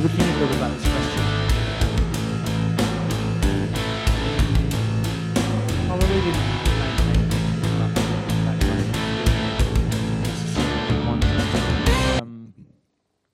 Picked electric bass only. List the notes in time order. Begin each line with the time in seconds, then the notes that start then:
0.19 D2
0.52 D2
0.85 D2
1.16 G#1
1.49 A1
1.82 A1
2.14 A1
2.47 A1
2.80 A1
3.10 A1
3.43 G2
3.75 A1
4.08 A1
4.39 A1
4.74 A1
5.37 A1
5.70 F1
6.02 E1
6.35 G#1
6.66 A1
6.99 A1
7.30 A1
7.63 A1
7.96 A1
8.29 A1
8.61 G2
8.94 A1
9.27 A1
9.60 A1
9.92 A1
10.56 D2
10.90 D2
11.22 D2
11.54 B1
11.87 C2